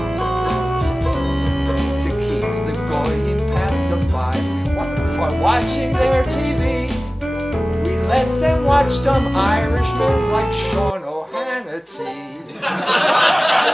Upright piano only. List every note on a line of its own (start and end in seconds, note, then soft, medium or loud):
0.00 0.68 F#3 medium
0.00 0.68 B3 medium
0.00 0.68 E4 medium
0.00 0.69 G#4 medium
1.14 1.96 F#3 medium
1.14 1.96 B3 medium
1.14 1.97 E4 medium
1.14 1.97 B4 medium
2.41 3.24 F#3 medium
2.41 3.24 B3 medium
2.41 3.24 E4 medium
2.41 2.50 G4 medium
2.49 3.28 G#4 medium
3.69 4.51 F#3 medium
3.69 4.52 B3 medium
3.69 4.52 E4 medium
3.69 4.52 B4 medium
4.97 5.79 F#3 medium
4.97 5.79 B3 medium
4.97 5.79 E4 medium
4.97 5.05 G#4 medium
5.04 5.83 A4 medium
6.25 7.07 F#3 medium
6.25 7.07 B3 medium
6.25 7.07 E4 medium
6.25 6.33 G#4 medium
6.32 7.11 A4 medium
7.52 8.35 F#3 medium
7.52 8.35 B3 medium
7.52 8.35 E4 medium
7.52 8.35 G#4 medium
8.80 9.62 F#3 medium
8.80 9.62 B3 medium
8.80 9.62 E4 medium
8.80 9.63 A4 medium
10.08 10.90 F#3 medium
10.08 10.90 B3 medium
10.08 10.90 E4 medium
10.08 10.90 G#5 medium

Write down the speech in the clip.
To keep the goyim pacified, we wa- for watching their TV. We let them watch dumb Irishmen like Sean O'Hannity.